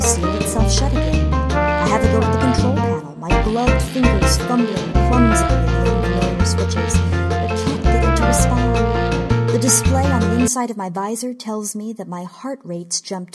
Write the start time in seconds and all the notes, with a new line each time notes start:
Already playing: D#2 G3 G4 G5
0.03 A#3, high bongo, high conga, long guiro, claves, maracas
0.22 G3 D#4 D#5 D#6, high bongo, high conga, maracas
0.40 high bongo, high conga, short guiro, claves, maracas
0.58 A#1 G3 G4 G5, high bongo, high conga, short guiro, maracas
0.77 high bongo, high conga, long guiro, maracas
0.95 D#4 D#5 D#6, high conga, maracas
1.12 D2, high bongo, low bongo, high conga, short guiro, claves, maracas
1.31 C4 C5 C6, high bongo, high conga, short guiro, maracas
1.50 F3 D4 F4 F5, high bongo, high conga, long guiro, maracas
1.68 high bongo, high conga, claves, maracas
1.86 C4 C5 C6, high bongo, high conga, short guiro, maracas
2.04 F2, high bongo, high conga, short guiro, maracas
2.22 A3 A4 A5, high bongo, high conga, low conga, long guiro, claves, maracas
2.40 F4 F5 F6, high conga, low conga, maracas
2.58 G2 A3, high bongo, low bongo, high conga, short guiro, maracas
2.76 A#3 A#4 A#5, high bongo, high conga, short guiro, maracas
3.30 G1 A#3 G4 A#4 D5, low bongo, high conga, long guiro, claves, maracas
3.66 C2 C4 A#4 C5 E5, low bongo, high conga, long guiro, claves, maracas
4.03 C2 C4 A#4 C5 E5, low bongo, high conga, long guiro, claves, maracas
4.21 C2 C4 A#4 C5 E5, low bongo, high conga, long guiro, claves, maracas
4.40 F3 F4 F5, cowbell, high conga, long guiro, maracas
4.58 A3 A4 C5, high conga, claves, maracas
4.76 cowbell, high conga, short guiro, maracas
4.94 C2 A3 F4 A4 C5, high conga, short guiro, maracas
5.12 E4, cowbell, high conga, low conga, long guiro, claves, maracas
5.31 F3 F4 F5, high conga, maracas
5.49 A#1 C4, cowbell, high conga, short guiro, maracas
5.67 F3 A#3 F4 F5, high conga, short guiro, maracas
5.84 A3 A4 A#4, cowbell, high conga, long guiro, claves, maracas
6.03 F3 F4 F5, high conga, maracas
6.21 cowbell, high conga, short guiro, claves, maracas
6.39 F2 A#3 A4 A#4, cowbell, high conga, short guiro, maracas
6.57 cowbell, high conga, long guiro, maracas
6.76 A#3 A4 A#4, high conga, maracas
6.94 F2, cowbell, high conga, short guiro, claves, maracas
7.12 F3 F4 F5, high conga, short guiro, maracas
7.30 F3 F4 F5, cowbell, high conga, long guiro, maracas
7.49 A3 A4 C5, high conga, claves, maracas
7.66 cowbell, high conga, short guiro, maracas
7.84 C2 A3 F4 A4 C5, high conga, short guiro, maracas
8.02 E4, cowbell, high conga, low conga, long guiro, claves, maracas
8.21 F3 D4 F4 F5, high conga, low conga, maracas
8.38 A#1 C4, cowbell, high conga, short guiro, maracas
8.56 F3 A#3 F4 F5, short guiro, maracas
8.74 A3 A4 A#4, cowbell, high conga, long guiro, claves, maracas
8.94 F3 F4 F5, high conga, maracas
9.11 cowbell, high conga, short guiro, claves, maracas
9.29 A#2 A#3 A4 A#4, cowbell, high conga, short guiro, maracas
9.48 cowbell, high conga, long guiro, maracas
9.66 A#3 A4 A#4, high conga, maracas
9.84 F2, cowbell, high conga, short guiro, claves, maracas
10.02 F3 F4 F5, high conga, short guiro, maracas
10.20 F3 F4 F5, cowbell, high conga, long guiro, maracas
10.39 A3 A4 C5, high conga, claves, maracas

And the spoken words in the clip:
sealed itself shut again. I have a go at the control panel, my gloved fingers fumbling clumsily at the unfamiliar switches, but can't get it to respond. The display on the inside of my visor tells me that my heart rate's jumped